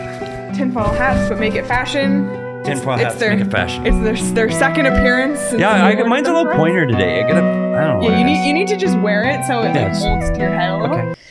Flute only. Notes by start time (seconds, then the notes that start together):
Already playing: E5
0.79 D5
1.47 C5
1.70 B4
4.48 E5
5.30 D5
5.51 B4
5.71 C5
6.12 B4
6.92 D#5
7.69 D#5
8.09 F#5
9.25 G5
9.83 E5
10.01 F#5
10.21 D5
10.39 E5
10.80 C5